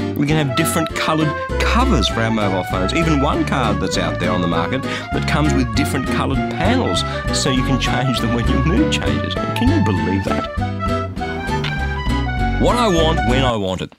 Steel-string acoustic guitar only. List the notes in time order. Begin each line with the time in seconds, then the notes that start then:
0.29 C#3 E3 A#3 C#4 F#4
0.59 C#3 E3 A#3 C#4 F#4
0.89 F3 C4 E4 A4
1.20 F3 C4 E4 A4
1.49 F3 C4 E4 A4
1.79 F3 C4 E4 A4
2.09 E3 G3 C#4 E4 A4
2.40 E3 G3 C#4 E4 A4
2.72 E3 G3 C#4 E4 A4
3.02 E3 G3 C#4 E4 A4
3.33 D3 F#3 A3 C#4 F#4
3.63 D3 F#3 A3 C#4 F#4
3.93 D3 F#3 A3 C#4 F#4
4.23 D3 F#3 A3 C#4 F#4
4.52 D#3 F#3 B3 D#4 G#4
4.83 D#3 F#3 B3 D#4 G#4
5.13 C#3 G#3 B3 F4 G#4
5.44 C#3 G#3 B3 F4 G#4
5.75 C#3 F3 A#3 C#4 F#4
6.06 C#3 F3 A#3 C#4 F#4
6.34 C#3 F3 A#3 C#4 F#4
6.64 C#3 F3 A#3 C#4 F#4
6.95 C#3 E3 B3 C#4 G4
7.28 C#3 E3 B3 C#4 G4
7.56 C#3 E3 A#3 C#4 F#4
7.87 C#3 E3 A#3 C#4 F#4
8.16 B2 F#3 A3 D4 F#4
8.46 B2 F#3 A3 D4 F#4
8.77 B2 F#3 A3 D4 F#4
9.06 B2 F#3 A3 D4 F#4
9.36 E3 G3 C4 E4 A4
9.67 E3 G3 C4 E4 A4
9.96 D3 A3 C4 F#4 A4
10.27 D3 A3 C4 F#4 A4
10.57 G3 B3 E4 G4
10.88 G3 B3 E4 G4
11.17 G3 B3 E4 G4
11.47 G3 B3 E4 G4
11.79 C#3 E3 B3 C#4 G4
12.09 C#3 E3 B3 C#4 G4
12.39 C#3 E3 A#3 C#4 F#4
12.68 C#3 E3 A#3 C#4 F#4
12.99 B2 F#3 A3 D4 F#4
13.29 B2 F#3 A3 D4 F#4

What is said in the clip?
We can have different coloured covers for our mobile phones. Even one card that's out there on the market that comes with different coloured panels so you can change them when your mood changes. I mean, can you believe that? What I want when I want it.